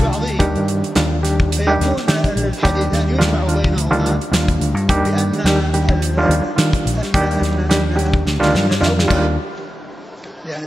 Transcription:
Already playing: D#3 G3 D4 F4 A5
0.00 kick, closed hi-hat
0.11 D2, closed hi-hat
0.27 D4 G4, closed hi-hat
0.39 D#2 D#3 G3 D4 G4, kick, closed hi-hat
0.55 G2, closed hi-hat
0.68 closed hi-hat
0.84 closed hi-hat
0.95 D#2 D#3 G3 D4 F4, snare, closed hi-hat
1.11 D4 F4
1.23 D#3 G3 D4 G4, snare, closed hi-hat
1.40 kick
1.52 D4 F4, closed hi-hat
1.67 D#3 G3 D4 G4
1.80 D#2, snare, closed hi-hat
1.96 D4 F4, snare
2.08 D#3 G3 D4 G4, snare, closed hi-hat
2.24 muted fingered electric bass stroke, kick, closed hi-hat
2.36 A#1, closed hi-hat
2.51 D4 G4, closed hi-hat
2.63 D#2 D#3 G3 D4 G4, kick, closed hi-hat
2.81 closed hi-hat
2.92 D#2, snare, closed hi-hat
3.19 D#3 G3 D4 F4, snare, closed hi-hat
3.35 D4 F4
3.47 D#3 G3 D4 F4, closed hi-hat
3.64 kick
3.76 D2 D4 F4, closed hi-hat
3.90 D2 D#3 G3 D4 F4, closed hi-hat
4.06 closed hi-hat
4.19 D4 G4, closed hi-hat
4.32 D#2 D#3 G3 D4 F4, snare, closed hi-hat
4.48 kick, closed hi-hat
4.59 D2, closed hi-hat
4.74 G2 D4 F4, closed hi-hat
4.89 D#2 D#3 G3 D4 G4, kick, closed hi-hat
5.03 G2, closed hi-hat
5.18 closed hi-hat
5.33 closed hi-hat
5.44 D#2 D#3 G3 D4 G4, snare, closed hi-hat
5.73 D#3 G3 D4 G4, closed hi-hat
5.89 kick
6.02 D4 G4, closed hi-hat
6.17 D#3 G3 D4 F4
6.29 D#2, closed hi-hat
6.45 D4 F4
6.56 D#3 G3 D4 F4, snare, closed hi-hat
6.73 muted fingered electric bass stroke, kick, closed hi-hat
6.86 A#1, closed hi-hat
7.02 D4 G4, snare, closed hi-hat
7.14 D#2 D#3 G3 D4 G4, kick, closed hi-hat
7.31 closed hi-hat
7.41 D#2, snare, closed hi-hat
7.69 D#3 G3 D4 G4, snare, closed hi-hat
7.85 D4 F4
7.96 D#3 G3 D4 G4, closed hi-hat
8.13 kick
8.25 D2 D4 G4, snare
8.40 D2 D#3 G3 D4 F4, snare
8.54 G2, snare
8.68 D4 G4, snare
8.81 F2 D#3 G3 D4 F4, snare
8.99 snare
9.08 D#2 D#3 G3 D4 F4, kick, crash

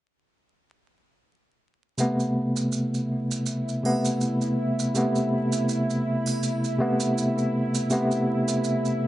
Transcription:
1.98 C3 A3 B3 E4, maracas
2.20 maracas
2.56 maracas
2.72 maracas
2.94 maracas
3.31 maracas
3.46 maracas
3.69 maracas
3.84 C3 A3 B3, triangle
4.05 maracas
4.21 maracas
4.41 maracas
4.79 maracas
4.95 C3 A3 B3, maracas
5.16 maracas
5.52 maracas
5.69 maracas
5.90 maracas
6.26 triangle, maracas
6.43 maracas
6.64 maracas
6.79 C3 A3 B3
7.00 maracas
7.18 maracas
7.38 maracas
7.75 maracas
7.90 C3 A3 B3, maracas
8.11 maracas
8.48 maracas
8.64 maracas
8.85 maracas

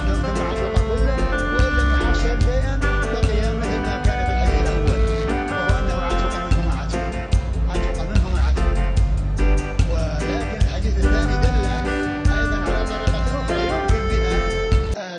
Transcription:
Already playing: A1 D4
0.14 F2 C3, closed hi-hat, cabasa
0.23 C4
0.35 F3 A3 C4 F4 A4 C5, closed hi-hat, cabasa
0.51 A3
0.56 F2 C3 F3 A3 C4 F4, closed hi-hat
0.76 kick, closed hi-hat, cabasa
0.97 A1 F2 C3 A4 C5, closed hi-hat
1.05 C4
1.17 F1 F3 A3 C4 F4 A4 C5, closed hi-hat, cabasa
1.32 D4
1.38 F2 C3, closed hi-hat, cabasa
1.59 C2, kick, cross-stick, closed hi-hat, long guiro
1.79 F2 C3, closed hi-hat, cabasa
1.99 F#1 F3 A3 C4 F4 A4 C5, closed hi-hat
2.19 F2 C3 F3 A3 C4 F4, closed hi-hat
2.41 G1, kick, closed hi-hat, cabasa
2.62 G2 D3, closed hi-hat
2.81 G1 G3 B3 D4 G4 B4, closed hi-hat, cabasa
3.01 G3 A3 B3 D4 G4, closed hi-hat, cabasa
3.23 A1, kick, cross-stick, closed hi-hat
3.43 G2 D3, closed hi-hat, cabasa
3.58 A#3
3.63 G3 B3 D4 G4 B4, closed hi-hat, cabasa
3.84 G2 D3 G3 B3 D4 G4, closed hi-hat
4.04 B3, kick, closed hi-hat, cabasa
4.26 B1 G2 D3, closed hi-hat
4.45 G1 G3 A3 B3 D4 G4 B4, closed hi-hat, cabasa
4.66 G2 D3 G3 B3 D4 G4, closed hi-hat, cabasa
4.86 A1, kick, cross-stick, closed hi-hat, long guiro
5.07 G2 D3, closed hi-hat, cabasa
5.27 G3 B3 D4 G4 B4, closed hi-hat
5.48 G2 D3 G3 B3 D4 G4, closed hi-hat
5.52 D4
5.69 F1 C4, kick, closed hi-hat, cabasa
5.90 F2 C3, closed hi-hat
6.10 F1 F3 A3 C4 F4 A4 C5, closed hi-hat, cabasa
6.30 F3 A3 C4 F4, closed hi-hat, cabasa
6.51 A1, kick, cross-stick, closed hi-hat
6.72 F2 C3, closed hi-hat, cabasa
6.91 F3 A3 C4 F4 A4 C5, closed hi-hat, cabasa
7.12 F2 C3 F3 A3 C4 F4, closed hi-hat
7.32 kick, closed hi-hat, cabasa
7.53 A1 F2 C3 A4 C5, closed hi-hat
7.74 F1 F3 A3 C4 F4 A4 C5, closed hi-hat, cabasa
7.94 F2 C3, closed hi-hat, cabasa
8.15 C2, kick, cross-stick, closed hi-hat, long guiro
8.35 F2 C3, closed hi-hat, cabasa
8.56 F#1 F3 A3 C4 F4 A4 C5, closed hi-hat
8.75 F2 C3 F3 A3 C4 F4, closed hi-hat
8.97 G1, kick, closed hi-hat, cabasa
9.17 G2 D3, closed hi-hat
9.37 G1 G3 B3 D4 G4 B4, closed hi-hat, cabasa
9.57 G3 B3 D4 G4, closed hi-hat, cabasa
9.79 A1, kick, cross-stick, closed hi-hat
9.99 G2 D3, closed hi-hat, cabasa
10.19 G3 B3 D4 G4 B4, closed hi-hat, cabasa
10.40 G2 D3 G3 B3 D4 G4, closed hi-hat
10.60 kick, closed hi-hat, cabasa
10.82 B1 G2 D3, closed hi-hat
11.02 G1 G3 B3 D4 G4 B4, closed hi-hat, cabasa
11.22 G2 D3 B3, closed hi-hat, cabasa
11.43 A1, kick, cross-stick, closed hi-hat, long guiro
11.63 G2 D3, closed hi-hat, cabasa
11.84 G3 B3 D4 G4 B4, open hi-hat
12.03 G2 D3 G3 B3 D4 G4, closed hi-hat
12.25 F1 D4, kick, closed hi-hat, cabasa
12.45 F2 C3, closed hi-hat
12.66 F1 F3 A3 C4 F4 A4 C5, closed hi-hat, cabasa
12.86 F3 A3 C4 F4, closed hi-hat, cabasa
13.07 A1, kick, cross-stick, closed hi-hat
13.27 F2 C3, closed hi-hat, cabasa
13.48 F3 A3 C4 F4 A4 C5, closed hi-hat, cabasa
13.69 F2 C3 F3 A3 C4 F4 G4, closed hi-hat
13.88 A4, kick, closed hi-hat, cabasa
14.10 A1 F2 C3 A4 C5, closed hi-hat
14.30 F1 F3 A3 C4 F4 A4 C5, closed hi-hat, cabasa
14.50 F2 C3, closed hi-hat, cabasa
14.71 C2, kick, cross-stick, closed hi-hat, long guiro

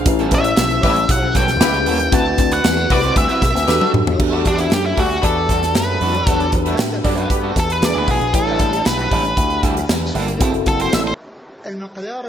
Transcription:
0.05 A1 C#4 E4 G4 B4, muted clean electric guitar stroke, kick, closed hi-hat
0.19 G3 B3 C#4 A4, closed hi-hat
0.31 A1 G3 B3 C#4 A4 E5, kick, closed hi-hat
0.44 muted clean electric guitar stroke, closed hi-hat
0.57 B1, muted clean electric guitar stroke, snare, clap
0.70 muted clean electric guitar stroke, closed hi-hat
0.83 A1 G3 B3 C#4 E4 G4 A4 B4, kick, open hi-hat
0.96 muted clean electric guitar stroke, closed hi-hat
1.09 B1 F#5, kick, closed hi-hat
1.23 muted clean electric guitar stroke
1.35 B1 G3 B3 C#4 A4 G5, kick, snare, closed hi-hat
1.48 muted clean electric guitar stroke, snare, closed hi-hat
1.61 C#2 C#4 E4 G4 B4, snare, clap
1.74 muted clean electric guitar stroke, closed hi-hat
1.86 D#2 G3 B3 C#4 A4, open hi-hat
1.99 muted clean electric guitar stroke, closed hi-hat
2.11 D2 C4 E4 F#4 B4 A5, kick, closed hi-hat
2.25 muted clean electric guitar stroke
2.38 D2, muted clean electric guitar stroke, kick, clap, closed hi-hat
2.51 C4 E4 F#4 B4 F#5, closed hi-hat
2.65 E2, muted clean electric guitar stroke, snare, clap
2.77 muted clean electric guitar stroke, closed hi-hat
2.90 C2 C4 E4 F#4 B4 D5, kick, open hi-hat
3.04 C4 E4 F#4 C5, closed hi-hat
3.16 D2 E5, kick, closed hi-hat
3.29 C4 E4 F#4 B4, closed hi-hat
3.42 B1, muted clean electric guitar stroke, kick, snare, closed hi-hat
3.55 D2, muted clean electric guitar stroke, snare, closed hi-hat
3.67 E2 B3 D4 F#4 G4 A4 B4, muted clean electric guitar stroke, snare, clap
3.81 G3 D4 F#4 A4, high tom
3.93 F#2, muted clean electric guitar stroke, mid tom
4.07 F2, muted clean electric guitar stroke, floor tom
4.19 E2 D4 F#4 G4 A4, muted clean electric guitar stroke, kick, crash
4.32 G3 D4 F#4 A4 B4 D5
4.46 E2 G3 D4 F#4 A4, kick, clap, closed hi-hat
4.57 E4 A4 B4 E5, muted clean electric guitar stroke, closed hi-hat
4.71 F#2 G4, muted clean electric guitar stroke, snare, clap
4.85 E4, muted clean electric guitar stroke
4.96 D2 G3 D4 F#4 A4 B4 D5, kick, open hi-hat
5.11 muted clean electric guitar stroke, closed hi-hat
5.21 E2 A4 B4 D5, kick, closed hi-hat
5.36 muted clean electric guitar stroke
5.49 E2 G3 D4 F#4 A4, kick, snare, closed hi-hat
5.62 muted clean electric guitar stroke, snare, closed hi-hat
5.75 F#2 B4, snare, clap
5.89 muted clean electric guitar stroke
6.01 F2 G3 D4 F#4 A4, open hi-hat
6.14 muted clean electric guitar stroke, closed hi-hat
6.26 E2 G3 D4 F#4 G4 A4 B4, kick, closed hi-hat
6.39 A4 B4 D5, muted clean electric guitar stroke, closed hi-hat
6.52 E2, muted clean electric guitar stroke, kick, clap, closed hi-hat
6.65 G3 D4 F#4 A4 B4 E5, closed hi-hat
6.78 A2, muted clean electric guitar stroke, snare, clap
6.92 muted clean electric guitar stroke
7.04 F#2 G3 D4 F#4 A4 B4 D5, kick, open hi-hat
7.17 G3 D4 F#4 B4, closed hi-hat
7.30 G2 B3 G4 B4, muted clean electric guitar stroke, kick, closed hi-hat
7.43 G3 D4 F#4 A4
7.56 E2 A4, muted clean electric guitar stroke, kick, snare, closed hi-hat
7.69 B4, muted clean electric guitar stroke, closed hi-hat
7.81 E2 D4 F#4 G#4 B4 D5, muted clean electric guitar stroke, snare, clap
7.95 D2 E3 B3 D4 G#4 B4
8.08 B1 E3 B3 D4 G#4, kick, open hi-hat
8.21 A#1, muted clean electric guitar stroke, closed hi-hat
8.33 A1 D4 E4 G4 A4 B4, muted clean electric guitar stroke, kick, closed hi-hat
8.46 G3 D4 E4 A4
8.59 A1 G3 D4 E4 A4, kick, clap, closed hi-hat
8.72 muted clean electric guitar stroke, closed hi-hat
8.86 B1 B4, muted clean electric guitar stroke, snare, clap
8.98 muted clean electric guitar stroke, closed hi-hat
9.11 A1 G3 D4 E4 A4, kick, open hi-hat
9.24 muted clean electric guitar stroke, closed hi-hat
9.37 D2, kick, closed hi-hat
9.50 muted clean electric guitar stroke, closed hi-hat
9.62 D2 G3 D4 E4 A4, kick, snare, closed hi-hat
9.76 muted clean electric guitar stroke, closed hi-hat
9.89 E2, snare, clap
10.02 muted clean electric guitar stroke
10.14 G1 G3 D4 E4 A4, open hi-hat
10.28 muted clean electric guitar stroke, closed hi-hat
10.39 F#1 F#3 C4 E4 F#4 G#4 A4, kick, closed hi-hat
10.48 A4
10.53 muted clean electric guitar stroke, closed hi-hat
10.66 F#1 A4, muted clean electric guitar stroke, kick, clap, closed hi-hat
10.79 F#3 C4 E4 A4 C5, closed hi-hat
10.92 A1 E5, muted clean electric guitar stroke, snare, clap
11.05 C5, muted clean electric guitar stroke

